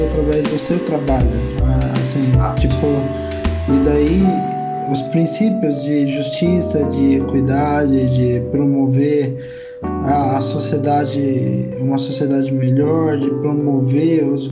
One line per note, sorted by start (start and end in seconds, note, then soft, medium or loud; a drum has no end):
0.00 0.28 B1 medium
0.00 0.45 A3 medium
0.00 0.46 C4 medium
0.00 0.46 D4 medium
0.00 0.46 G4 medium
0.11 0.82 C5 medium
0.32 ride medium
0.45 snare loud
0.45 hi-hat pedal medium
0.45 ride medium
0.69 1.15 B3 medium
0.69 1.15 C4 medium
0.69 1.15 D4 medium
0.69 1.15 G4 medium
0.69 snare soft
0.80 0.84 A#4 medium
0.86 1.61 B4 medium
1.07 1.19 B1 medium
1.07 ride medium
1.20 1.54 C2 loud
1.20 2.22 B3 medium
1.20 2.22 D4 medium
1.20 2.22 E4 medium
1.20 2.23 G4 medium
1.20 kick loud
1.20 ride medium
1.58 1.80 B1 medium
1.58 2.30 D5 medium
1.58 kick medium
1.81 ride medium
1.95 snare loud
1.95 hi-hat pedal soft
1.95 ride medium
2.20 snare soft
2.32 2.70 B3 medium
2.32 2.69 D4 medium
2.32 2.70 E4 medium
2.32 2.71 A4 medium
2.32 2.70 E5 medium
2.32 kick loud
2.57 2.69 C2 medium
2.57 kick medium
2.57 ride medium
2.70 3.38 E2 medium
2.70 3.52 A3 medium
2.70 3.53 D4 medium
2.70 3.53 F#4 medium
2.70 3.53 G4 medium
2.70 3.79 E5 medium
2.70 ride medium
3.31 ride medium
3.44 3.79 E2 medium
3.44 snare loud
3.44 hi-hat pedal medium
3.44 ride medium
3.67 4.14 A3 medium
3.67 4.14 D4 medium
3.67 4.14 F#4 medium
3.67 4.15 A4 medium
3.67 snare soft
3.82 4.16 C#2 medium
4.07 snare soft
4.07 ride medium
4.19 5.54 D3 medium
4.19 5.54 A3 medium
4.19 5.54 C4 medium
4.19 5.55 E4 medium
4.19 5.55 G4 medium
4.24 4.93 F#5 loud
4.98 5.68 E5 medium
5.73 6.10 D5 medium
6.11 6.87 D#5 medium
6.44 6.79 F2 medium
6.44 6.79 G#3 medium
6.44 6.79 A#3 medium
6.44 6.79 D#4 medium
6.44 6.80 G4 medium
6.81 7.16 F2 medium
6.81 7.16 G#3 medium
6.81 7.16 A#3 medium
6.81 7.16 D#4 medium
6.81 7.17 F4 medium
6.86 7.23 A#4 medium
7.19 8.54 E2 medium
7.19 8.54 G3 medium
7.19 8.54 A3 medium
7.19 8.54 D4 medium
7.19 8.55 F#4 medium
7.19 7.60 B4 medium
7.60 7.95 D5 medium
7.96 8.34 D5 medium
8.33 9.79 B4 medium
9.82 10.16 E2 medium
9.82 10.17 G3 medium
9.82 10.17 A3 medium
9.82 10.17 D4 medium
9.82 10.17 F#4 loud
10.21 11.55 A2 medium
10.21 11.55 A3 medium
10.21 11.55 C4 medium
10.21 11.56 D4 medium
10.21 10.30 F#4 medium
10.21 10.99 D5 loud
10.29 11.59 G4 medium
10.97 11.73 C5 medium
11.72 12.10 B4 medium
12.11 12.80 C5 loud
12.82 13.16 A2 medium
12.82 13.17 B3 medium
12.82 13.17 C4 medium
12.82 13.17 D4 medium
12.82 13.17 G4 medium
12.87 13.23 G4 medium
13.21 14.50 C3 medium
13.21 14.50 B3 medium
13.21 14.50 D4 medium
13.21 14.50 E4 medium
13.21 14.50 G4 medium
13.21 13.60 A4 loud
13.60 13.97 B4 medium
13.98 14.32 B4 medium
14.36 14.50 G4 medium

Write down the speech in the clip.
através do seu trabalho. Assim, ah. tipo. E daí os princípios de justiça, de equidade, de promover a, a sociedade, uma sociedade melhor, de promover os,